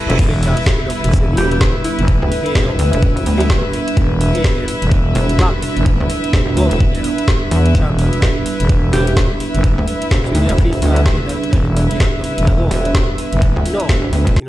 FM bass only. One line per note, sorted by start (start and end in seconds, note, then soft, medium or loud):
0.19 0.55 E1 medium
1.04 1.36 E1 medium
1.99 2.20 F#1 medium
3.97 4.33 E1 loud
4.82 5.14 E1 loud
5.77 5.98 F#1 loud
7.75 8.11 E1 loud
8.60 8.92 E1 loud
9.55 9.76 F#1 loud
11.53 11.89 E1 loud
12.38 12.70 E1 loud
13.33 13.54 F#1 loud
14.36 14.40 E1 loud